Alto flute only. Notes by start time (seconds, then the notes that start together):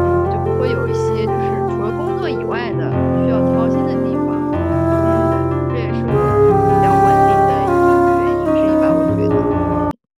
Already playing: F4
0.26 G4
0.46 A4
0.67 A#4
0.86 A4
1.27 G4
1.68 F4
2.07 G4
2.22 A4
2.35 A#4
2.43 A4
2.52 G4
2.60 F4
2.70 E4
2.81 D4
2.93 C4
4.15 D4
4.55 E4
6.12 G#4
6.51 G4
7.68 F4
8.46 D#4
9.29 D4